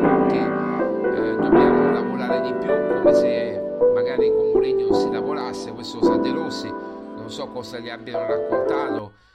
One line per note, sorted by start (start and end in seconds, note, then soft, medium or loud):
0.00 1.52 C3 medium
0.00 1.50 G3 medium
0.00 1.52 A3 medium
0.00 1.05 B3 medium
0.00 1.05 C4 medium
0.00 0.79 D4 medium
0.04 0.75 A1 loud
0.04 0.79 G4 medium
0.79 1.00 G4 soft
0.79 1.00 C5 medium
1.04 1.17 F#4 medium
1.04 1.17 B4 medium
1.17 1.38 E4 medium
1.17 1.38 A4 medium
1.38 1.53 A1 medium
1.38 1.54 D4 medium
1.38 1.74 G4 medium
1.52 1.89 E1 loud
1.52 3.03 E3 medium
1.52 2.46 G3 medium
1.52 3.03 G3 medium
1.52 2.46 B3 medium
1.52 3.03 B3 medium
1.52 2.47 D4 medium
1.52 3.03 D4 medium
1.52 3.03 F#4 medium
1.56 2.30 F#4 loud
2.29 2.65 B4 medium
2.29 2.65 E5 medium
2.69 2.88 A4 medium
2.69 2.88 D5 medium
2.90 3.05 F#4 medium
2.90 3.25 B4 medium
3.03 4.06 E2 medium
3.03 4.06 G3 medium
3.03 4.07 B3 medium
3.03 4.07 D4 medium
3.03 4.07 F#4 medium
3.03 4.08 A4 medium
3.03 3.82 D5 loud
3.81 4.18 B4 medium
4.18 4.56 A4 medium
4.55 5.63 G4 medium
4.89 5.65 E2 medium
4.89 5.66 G3 medium
4.89 5.66 B3 medium
4.89 5.67 D4 medium
4.89 5.67 F#5 medium
4.93 5.67 B4 medium
6.02 7.05 A2 medium
6.02 7.05 G3 medium
6.02 7.06 C4 medium
6.02 7.07 D4 medium
6.02 7.07 E4 medium
6.06 7.07 B4 medium
8.14 8.29 B4 soft
8.14 8.29 E5 medium
8.29 8.50 A4 medium
8.29 8.50 D5 medium
8.52 8.67 G4 medium
8.52 8.66 C5 medium
8.66 8.87 E4 medium
8.66 8.87 A4 medium
8.89 8.99 D4 medium
8.89 8.99 G4 medium